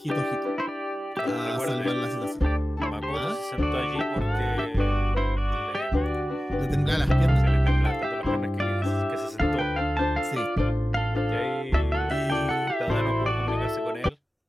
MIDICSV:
0, 0, Header, 1, 4, 480
1, 0, Start_track
1, 0, Tempo, 581959
1, 70, Time_signature, 4, 2, 24, 8
1, 11628, End_track
2, 0, Start_track
2, 0, Title_t, "Pedal steel guitar"
2, 0, Program_c, 0, 26
2, 81, Note_on_c, 0, 67, 70
2, 93, Note_on_c, 0, 74, 87
2, 443, Note_off_c, 0, 67, 0
2, 479, Note_on_c, 0, 64, 51
2, 488, Note_off_c, 0, 74, 0
2, 492, Note_on_c, 0, 72, 72
2, 554, Note_off_c, 0, 64, 0
2, 556, Note_on_c, 0, 67, 63
2, 562, Note_off_c, 0, 72, 0
2, 565, Note_on_c, 0, 74, 82
2, 922, Note_off_c, 0, 67, 0
2, 963, Note_on_c, 0, 67, 66
2, 966, Note_off_c, 0, 74, 0
2, 981, Note_on_c, 0, 76, 81
2, 1037, Note_off_c, 0, 67, 0
2, 1054, Note_off_c, 0, 76, 0
2, 1058, Note_on_c, 0, 67, 78
2, 1062, Note_on_c, 0, 76, 98
2, 1496, Note_off_c, 0, 67, 0
2, 1537, Note_on_c, 0, 67, 65
2, 1545, Note_off_c, 0, 76, 0
2, 1550, Note_on_c, 0, 74, 81
2, 1895, Note_off_c, 0, 67, 0
2, 1902, Note_off_c, 0, 74, 0
2, 2017, Note_on_c, 0, 67, 68
2, 2030, Note_on_c, 0, 74, 76
2, 2098, Note_off_c, 0, 67, 0
2, 2109, Note_off_c, 0, 74, 0
2, 2323, Note_on_c, 0, 64, 53
2, 2336, Note_on_c, 0, 72, 70
2, 2368, Note_off_c, 0, 64, 0
2, 2379, Note_off_c, 0, 72, 0
2, 2496, Note_on_c, 0, 67, 63
2, 2503, Note_on_c, 0, 74, 84
2, 2938, Note_off_c, 0, 67, 0
2, 2982, Note_off_c, 0, 74, 0
2, 2991, Note_on_c, 0, 74, 85
2, 2992, Note_on_c, 0, 66, 65
2, 3265, Note_off_c, 0, 66, 0
2, 3290, Note_on_c, 0, 67, 65
2, 3295, Note_off_c, 0, 74, 0
2, 3305, Note_on_c, 0, 76, 86
2, 3444, Note_off_c, 0, 67, 0
2, 3451, Note_off_c, 0, 76, 0
2, 3470, Note_on_c, 0, 69, 72
2, 3477, Note_on_c, 0, 78, 79
2, 3745, Note_off_c, 0, 69, 0
2, 3778, Note_off_c, 0, 78, 0
2, 3778, Note_on_c, 0, 67, 61
2, 3787, Note_on_c, 0, 76, 69
2, 3822, Note_off_c, 0, 67, 0
2, 3830, Note_off_c, 0, 76, 0
2, 3958, Note_on_c, 0, 66, 61
2, 3962, Note_on_c, 0, 74, 82
2, 4230, Note_off_c, 0, 66, 0
2, 4257, Note_off_c, 0, 74, 0
2, 4260, Note_on_c, 0, 64, 51
2, 4267, Note_on_c, 0, 72, 63
2, 4410, Note_off_c, 0, 64, 0
2, 4427, Note_on_c, 0, 66, 61
2, 4430, Note_off_c, 0, 72, 0
2, 4438, Note_on_c, 0, 74, 78
2, 4704, Note_off_c, 0, 66, 0
2, 4739, Note_off_c, 0, 74, 0
2, 4739, Note_on_c, 0, 67, 60
2, 4744, Note_on_c, 0, 76, 78
2, 4890, Note_off_c, 0, 67, 0
2, 4908, Note_off_c, 0, 76, 0
2, 4918, Note_on_c, 0, 66, 59
2, 4920, Note_on_c, 0, 74, 72
2, 5658, Note_off_c, 0, 66, 0
2, 5659, Note_off_c, 0, 74, 0
2, 5867, Note_on_c, 0, 76, 85
2, 5871, Note_on_c, 0, 67, 60
2, 6004, Note_off_c, 0, 67, 0
2, 6008, Note_on_c, 0, 77, 86
2, 6012, Note_on_c, 0, 69, 60
2, 6016, Note_off_c, 0, 76, 0
2, 6150, Note_off_c, 0, 69, 0
2, 6160, Note_on_c, 0, 76, 69
2, 6163, Note_off_c, 0, 77, 0
2, 6168, Note_on_c, 0, 67, 62
2, 6323, Note_on_c, 0, 79, 94
2, 6324, Note_off_c, 0, 67, 0
2, 6333, Note_on_c, 0, 72, 70
2, 6336, Note_off_c, 0, 76, 0
2, 6474, Note_off_c, 0, 72, 0
2, 6478, Note_on_c, 0, 77, 90
2, 6484, Note_off_c, 0, 79, 0
2, 6485, Note_on_c, 0, 69, 70
2, 6619, Note_on_c, 0, 76, 84
2, 6626, Note_off_c, 0, 69, 0
2, 6635, Note_on_c, 0, 67, 68
2, 6638, Note_off_c, 0, 77, 0
2, 6785, Note_off_c, 0, 76, 0
2, 6789, Note_on_c, 0, 72, 91
2, 6796, Note_off_c, 0, 67, 0
2, 6796, Note_on_c, 0, 64, 74
2, 6874, Note_off_c, 0, 72, 0
2, 6881, Note_off_c, 0, 64, 0
2, 7094, Note_on_c, 0, 74, 85
2, 7111, Note_on_c, 0, 65, 68
2, 7274, Note_off_c, 0, 65, 0
2, 7275, Note_on_c, 0, 76, 93
2, 7282, Note_off_c, 0, 74, 0
2, 7286, Note_on_c, 0, 67, 67
2, 7646, Note_off_c, 0, 76, 0
2, 7652, Note_off_c, 0, 67, 0
2, 7749, Note_on_c, 0, 77, 95
2, 7762, Note_on_c, 0, 69, 68
2, 7906, Note_off_c, 0, 69, 0
2, 7907, Note_on_c, 0, 79, 99
2, 7915, Note_off_c, 0, 77, 0
2, 7922, Note_on_c, 0, 71, 72
2, 8052, Note_on_c, 0, 77, 88
2, 8063, Note_off_c, 0, 71, 0
2, 8064, Note_on_c, 0, 69, 58
2, 8070, Note_off_c, 0, 79, 0
2, 8221, Note_on_c, 0, 81, 98
2, 8228, Note_off_c, 0, 69, 0
2, 8239, Note_on_c, 0, 72, 71
2, 8240, Note_off_c, 0, 77, 0
2, 8383, Note_on_c, 0, 77, 96
2, 8384, Note_off_c, 0, 72, 0
2, 8391, Note_off_c, 0, 81, 0
2, 8396, Note_on_c, 0, 69, 70
2, 8532, Note_off_c, 0, 77, 0
2, 8539, Note_off_c, 0, 69, 0
2, 8548, Note_on_c, 0, 74, 83
2, 8560, Note_on_c, 0, 65, 67
2, 8713, Note_off_c, 0, 74, 0
2, 8716, Note_off_c, 0, 65, 0
2, 8723, Note_on_c, 0, 74, 90
2, 8735, Note_on_c, 0, 65, 68
2, 8805, Note_off_c, 0, 74, 0
2, 8816, Note_off_c, 0, 65, 0
2, 9026, Note_on_c, 0, 77, 94
2, 9048, Note_on_c, 0, 69, 66
2, 9199, Note_off_c, 0, 77, 0
2, 9200, Note_off_c, 0, 69, 0
2, 9209, Note_on_c, 0, 77, 89
2, 9221, Note_on_c, 0, 69, 75
2, 9570, Note_off_c, 0, 77, 0
2, 9576, Note_off_c, 0, 69, 0
2, 9686, Note_on_c, 0, 76, 92
2, 9699, Note_on_c, 0, 69, 67
2, 9727, Note_off_c, 0, 76, 0
2, 9740, Note_off_c, 0, 69, 0
2, 9832, Note_on_c, 0, 78, 87
2, 9852, Note_on_c, 0, 69, 71
2, 9985, Note_off_c, 0, 69, 0
2, 9985, Note_on_c, 0, 76, 80
2, 9989, Note_off_c, 0, 78, 0
2, 9993, Note_on_c, 0, 67, 66
2, 10142, Note_on_c, 0, 79, 90
2, 10150, Note_off_c, 0, 67, 0
2, 10157, Note_off_c, 0, 76, 0
2, 10161, Note_on_c, 0, 74, 74
2, 10292, Note_off_c, 0, 79, 0
2, 10300, Note_on_c, 0, 78, 94
2, 10302, Note_off_c, 0, 74, 0
2, 10314, Note_on_c, 0, 69, 73
2, 10453, Note_on_c, 0, 76, 90
2, 10455, Note_off_c, 0, 69, 0
2, 10463, Note_off_c, 0, 78, 0
2, 10473, Note_on_c, 0, 67, 61
2, 10630, Note_off_c, 0, 67, 0
2, 10637, Note_off_c, 0, 76, 0
2, 10639, Note_on_c, 0, 72, 90
2, 10651, Note_on_c, 0, 64, 70
2, 10929, Note_off_c, 0, 64, 0
2, 10937, Note_on_c, 0, 74, 85
2, 10952, Note_on_c, 0, 66, 63
2, 10953, Note_off_c, 0, 72, 0
2, 11100, Note_off_c, 0, 74, 0
2, 11108, Note_off_c, 0, 66, 0
2, 11118, Note_on_c, 0, 76, 84
2, 11130, Note_on_c, 0, 69, 65
2, 11482, Note_off_c, 0, 76, 0
2, 11488, Note_off_c, 0, 69, 0
2, 11581, Note_on_c, 0, 74, 82
2, 11596, Note_on_c, 0, 67, 68
2, 11628, Note_off_c, 0, 67, 0
2, 11628, Note_off_c, 0, 74, 0
2, 11628, End_track
3, 0, Start_track
3, 0, Title_t, "Ukulele"
3, 0, Program_c, 1, 24
3, 66, Note_on_c, 1, 67, 58
3, 72, Note_on_c, 1, 62, 66
3, 76, Note_on_c, 1, 64, 66
3, 79, Note_on_c, 1, 71, 64
3, 361, Note_off_c, 1, 71, 0
3, 371, Note_off_c, 1, 64, 0
3, 371, Note_on_c, 1, 71, 51
3, 376, Note_off_c, 1, 67, 0
3, 379, Note_off_c, 1, 62, 0
3, 381, Note_on_c, 1, 64, 45
3, 389, Note_on_c, 1, 62, 42
3, 1030, Note_on_c, 1, 67, 72
3, 1031, Note_off_c, 1, 71, 0
3, 1032, Note_off_c, 1, 64, 0
3, 1036, Note_off_c, 1, 62, 0
3, 1039, Note_on_c, 1, 62, 76
3, 1041, Note_on_c, 1, 64, 76
3, 1045, Note_on_c, 1, 71, 73
3, 1334, Note_off_c, 1, 71, 0
3, 1340, Note_off_c, 1, 67, 0
3, 1342, Note_off_c, 1, 64, 0
3, 1344, Note_on_c, 1, 71, 54
3, 1345, Note_off_c, 1, 62, 0
3, 1352, Note_on_c, 1, 64, 48
3, 1358, Note_on_c, 1, 62, 43
3, 1508, Note_off_c, 1, 62, 0
3, 1510, Note_on_c, 1, 67, 50
3, 1512, Note_off_c, 1, 64, 0
3, 1518, Note_off_c, 1, 71, 0
3, 1518, Note_on_c, 1, 62, 60
3, 1522, Note_on_c, 1, 64, 62
3, 1527, Note_on_c, 1, 71, 63
3, 1812, Note_off_c, 1, 71, 0
3, 1818, Note_off_c, 1, 64, 0
3, 1821, Note_on_c, 1, 71, 41
3, 1822, Note_off_c, 1, 67, 0
3, 1826, Note_off_c, 1, 62, 0
3, 1828, Note_on_c, 1, 64, 39
3, 1835, Note_on_c, 1, 62, 36
3, 1977, Note_off_c, 1, 62, 0
3, 1979, Note_off_c, 1, 71, 0
3, 1982, Note_on_c, 1, 72, 72
3, 1987, Note_on_c, 1, 62, 66
3, 1988, Note_off_c, 1, 64, 0
3, 1992, Note_on_c, 1, 67, 71
3, 1993, Note_on_c, 1, 69, 75
3, 2275, Note_off_c, 1, 69, 0
3, 2281, Note_off_c, 1, 72, 0
3, 2283, Note_off_c, 1, 67, 0
3, 2285, Note_on_c, 1, 69, 53
3, 2292, Note_on_c, 1, 67, 51
3, 2293, Note_off_c, 1, 62, 0
3, 2303, Note_on_c, 1, 62, 42
3, 2949, Note_off_c, 1, 69, 0
3, 2952, Note_on_c, 1, 72, 68
3, 2954, Note_off_c, 1, 62, 0
3, 2957, Note_off_c, 1, 67, 0
3, 2958, Note_on_c, 1, 62, 72
3, 2963, Note_on_c, 1, 66, 76
3, 2968, Note_on_c, 1, 69, 77
3, 3250, Note_off_c, 1, 69, 0
3, 3256, Note_off_c, 1, 72, 0
3, 3258, Note_off_c, 1, 66, 0
3, 3260, Note_on_c, 1, 69, 56
3, 3265, Note_off_c, 1, 62, 0
3, 3268, Note_on_c, 1, 66, 43
3, 3275, Note_on_c, 1, 62, 44
3, 3427, Note_off_c, 1, 69, 0
3, 3431, Note_off_c, 1, 62, 0
3, 3431, Note_on_c, 1, 72, 54
3, 3434, Note_off_c, 1, 66, 0
3, 3441, Note_on_c, 1, 62, 49
3, 3444, Note_on_c, 1, 66, 57
3, 3447, Note_on_c, 1, 69, 59
3, 3739, Note_off_c, 1, 69, 0
3, 3746, Note_off_c, 1, 72, 0
3, 3747, Note_off_c, 1, 66, 0
3, 3749, Note_on_c, 1, 69, 44
3, 3751, Note_off_c, 1, 62, 0
3, 3757, Note_on_c, 1, 66, 42
3, 3764, Note_on_c, 1, 62, 40
3, 3925, Note_off_c, 1, 62, 0
3, 3925, Note_off_c, 1, 69, 0
3, 3926, Note_off_c, 1, 66, 0
3, 3928, Note_on_c, 1, 67, 59
3, 3935, Note_on_c, 1, 62, 74
3, 3936, Note_on_c, 1, 66, 75
3, 3939, Note_on_c, 1, 71, 81
3, 4230, Note_off_c, 1, 71, 0
3, 4236, Note_off_c, 1, 67, 0
3, 4239, Note_off_c, 1, 62, 0
3, 4240, Note_off_c, 1, 66, 0
3, 4240, Note_on_c, 1, 71, 49
3, 4249, Note_on_c, 1, 66, 45
3, 4259, Note_on_c, 1, 62, 40
3, 4888, Note_off_c, 1, 62, 0
3, 4888, Note_off_c, 1, 66, 0
3, 4889, Note_on_c, 1, 67, 69
3, 4892, Note_off_c, 1, 71, 0
3, 4892, Note_on_c, 1, 62, 76
3, 4898, Note_on_c, 1, 66, 83
3, 4902, Note_on_c, 1, 71, 76
3, 5181, Note_off_c, 1, 71, 0
3, 5191, Note_on_c, 1, 71, 48
3, 5192, Note_off_c, 1, 66, 0
3, 5196, Note_off_c, 1, 67, 0
3, 5198, Note_off_c, 1, 62, 0
3, 5202, Note_on_c, 1, 66, 49
3, 5211, Note_on_c, 1, 62, 44
3, 5366, Note_off_c, 1, 62, 0
3, 5367, Note_off_c, 1, 71, 0
3, 5368, Note_off_c, 1, 66, 0
3, 5371, Note_on_c, 1, 67, 49
3, 5376, Note_on_c, 1, 62, 54
3, 5378, Note_on_c, 1, 66, 53
3, 5383, Note_on_c, 1, 71, 66
3, 5661, Note_off_c, 1, 71, 0
3, 5671, Note_on_c, 1, 71, 44
3, 5673, Note_off_c, 1, 66, 0
3, 5677, Note_off_c, 1, 67, 0
3, 5678, Note_off_c, 1, 62, 0
3, 5683, Note_on_c, 1, 66, 50
3, 5687, Note_on_c, 1, 62, 37
3, 5835, Note_off_c, 1, 62, 0
3, 5839, Note_on_c, 1, 67, 63
3, 5840, Note_off_c, 1, 66, 0
3, 5844, Note_on_c, 1, 64, 73
3, 5845, Note_on_c, 1, 62, 67
3, 5847, Note_off_c, 1, 71, 0
3, 5850, Note_on_c, 1, 72, 74
3, 6141, Note_off_c, 1, 72, 0
3, 6151, Note_off_c, 1, 67, 0
3, 6151, Note_on_c, 1, 72, 47
3, 6154, Note_off_c, 1, 62, 0
3, 6154, Note_off_c, 1, 64, 0
3, 6164, Note_on_c, 1, 64, 40
3, 6170, Note_on_c, 1, 62, 36
3, 6319, Note_on_c, 1, 67, 60
3, 6320, Note_off_c, 1, 62, 0
3, 6324, Note_off_c, 1, 64, 0
3, 6327, Note_off_c, 1, 72, 0
3, 6330, Note_on_c, 1, 62, 57
3, 6334, Note_on_c, 1, 64, 60
3, 6338, Note_on_c, 1, 72, 65
3, 6801, Note_off_c, 1, 67, 0
3, 6806, Note_off_c, 1, 64, 0
3, 6809, Note_off_c, 1, 62, 0
3, 6811, Note_on_c, 1, 67, 71
3, 6812, Note_on_c, 1, 62, 77
3, 6816, Note_on_c, 1, 64, 71
3, 6820, Note_off_c, 1, 72, 0
3, 6823, Note_on_c, 1, 72, 73
3, 7276, Note_off_c, 1, 67, 0
3, 7286, Note_on_c, 1, 67, 53
3, 7287, Note_off_c, 1, 64, 0
3, 7289, Note_off_c, 1, 62, 0
3, 7292, Note_on_c, 1, 62, 52
3, 7297, Note_on_c, 1, 64, 61
3, 7301, Note_off_c, 1, 72, 0
3, 7304, Note_on_c, 1, 72, 60
3, 7763, Note_off_c, 1, 67, 0
3, 7764, Note_off_c, 1, 62, 0
3, 7766, Note_on_c, 1, 69, 69
3, 7768, Note_on_c, 1, 62, 66
3, 7769, Note_off_c, 1, 64, 0
3, 7771, Note_off_c, 1, 72, 0
3, 7773, Note_on_c, 1, 65, 77
3, 7775, Note_on_c, 1, 72, 70
3, 8055, Note_off_c, 1, 72, 0
3, 8065, Note_off_c, 1, 65, 0
3, 8065, Note_on_c, 1, 72, 47
3, 8072, Note_off_c, 1, 69, 0
3, 8073, Note_off_c, 1, 62, 0
3, 8075, Note_on_c, 1, 65, 40
3, 8084, Note_on_c, 1, 62, 36
3, 8232, Note_off_c, 1, 62, 0
3, 8239, Note_on_c, 1, 69, 53
3, 8240, Note_off_c, 1, 65, 0
3, 8241, Note_off_c, 1, 72, 0
3, 8241, Note_on_c, 1, 62, 62
3, 8250, Note_on_c, 1, 65, 72
3, 8254, Note_on_c, 1, 72, 66
3, 8718, Note_off_c, 1, 69, 0
3, 8721, Note_off_c, 1, 65, 0
3, 8721, Note_on_c, 1, 69, 64
3, 8727, Note_off_c, 1, 62, 0
3, 8727, Note_off_c, 1, 72, 0
3, 8730, Note_on_c, 1, 62, 78
3, 8731, Note_on_c, 1, 65, 69
3, 8737, Note_on_c, 1, 72, 89
3, 9191, Note_off_c, 1, 65, 0
3, 9191, Note_off_c, 1, 69, 0
3, 9194, Note_on_c, 1, 69, 59
3, 9196, Note_off_c, 1, 62, 0
3, 9199, Note_off_c, 1, 72, 0
3, 9199, Note_on_c, 1, 62, 57
3, 9201, Note_on_c, 1, 65, 62
3, 9209, Note_on_c, 1, 72, 61
3, 9668, Note_off_c, 1, 72, 0
3, 9671, Note_off_c, 1, 69, 0
3, 9671, Note_on_c, 1, 69, 67
3, 9672, Note_off_c, 1, 65, 0
3, 9675, Note_on_c, 1, 64, 73
3, 9676, Note_off_c, 1, 62, 0
3, 9679, Note_on_c, 1, 66, 78
3, 9684, Note_on_c, 1, 74, 72
3, 9975, Note_off_c, 1, 74, 0
3, 9980, Note_off_c, 1, 66, 0
3, 9981, Note_off_c, 1, 69, 0
3, 9983, Note_off_c, 1, 64, 0
3, 9985, Note_on_c, 1, 74, 47
3, 9990, Note_on_c, 1, 66, 45
3, 10003, Note_on_c, 1, 64, 41
3, 10146, Note_off_c, 1, 74, 0
3, 10148, Note_off_c, 1, 64, 0
3, 10150, Note_on_c, 1, 69, 57
3, 10154, Note_off_c, 1, 66, 0
3, 10158, Note_on_c, 1, 64, 66
3, 10164, Note_on_c, 1, 66, 62
3, 10171, Note_on_c, 1, 74, 70
3, 10623, Note_off_c, 1, 69, 0
3, 10629, Note_off_c, 1, 64, 0
3, 10633, Note_off_c, 1, 66, 0
3, 10633, Note_on_c, 1, 69, 74
3, 10638, Note_on_c, 1, 64, 76
3, 10642, Note_on_c, 1, 66, 81
3, 10645, Note_off_c, 1, 74, 0
3, 10648, Note_on_c, 1, 74, 83
3, 11103, Note_off_c, 1, 69, 0
3, 11107, Note_off_c, 1, 64, 0
3, 11113, Note_on_c, 1, 69, 55
3, 11116, Note_off_c, 1, 66, 0
3, 11117, Note_on_c, 1, 64, 56
3, 11126, Note_off_c, 1, 74, 0
3, 11126, Note_on_c, 1, 66, 65
3, 11129, Note_on_c, 1, 74, 65
3, 11588, Note_off_c, 1, 64, 0
3, 11591, Note_on_c, 1, 71, 70
3, 11592, Note_off_c, 1, 66, 0
3, 11593, Note_off_c, 1, 69, 0
3, 11594, Note_off_c, 1, 74, 0
3, 11595, Note_on_c, 1, 62, 66
3, 11597, Note_on_c, 1, 67, 83
3, 11598, Note_on_c, 1, 74, 81
3, 11628, Note_off_c, 1, 62, 0
3, 11628, Note_off_c, 1, 67, 0
3, 11628, Note_off_c, 1, 71, 0
3, 11628, Note_off_c, 1, 74, 0
3, 11628, End_track
4, 0, Start_track
4, 0, Title_t, "Upright bass"
4, 0, Program_c, 2, 32
4, 1985, Note_on_c, 2, 38, 92
4, 2617, Note_off_c, 2, 38, 0
4, 2952, Note_on_c, 2, 38, 84
4, 3269, Note_off_c, 2, 38, 0
4, 3432, Note_on_c, 2, 32, 84
4, 3750, Note_off_c, 2, 32, 0
4, 3913, Note_on_c, 2, 31, 90
4, 4543, Note_off_c, 2, 31, 0
4, 4880, Note_on_c, 2, 38, 84
4, 5196, Note_off_c, 2, 38, 0
4, 5359, Note_on_c, 2, 30, 68
4, 5502, Note_off_c, 2, 30, 0
4, 5524, Note_on_c, 2, 31, 71
4, 5662, Note_off_c, 2, 31, 0
4, 5668, Note_on_c, 2, 33, 70
4, 5747, Note_off_c, 2, 33, 0
4, 5752, Note_on_c, 2, 35, 68
4, 5830, Note_off_c, 2, 35, 0
4, 5834, Note_on_c, 2, 36, 94
4, 6463, Note_off_c, 2, 36, 0
4, 6800, Note_on_c, 2, 43, 80
4, 7425, Note_off_c, 2, 43, 0
4, 7752, Note_on_c, 2, 38, 93
4, 8379, Note_off_c, 2, 38, 0
4, 8713, Note_on_c, 2, 33, 87
4, 9338, Note_off_c, 2, 33, 0
4, 9667, Note_on_c, 2, 38, 90
4, 10293, Note_off_c, 2, 38, 0
4, 10621, Note_on_c, 2, 33, 88
4, 11249, Note_off_c, 2, 33, 0
4, 11592, Note_on_c, 2, 31, 98
4, 11628, Note_off_c, 2, 31, 0
4, 11628, End_track
0, 0, End_of_file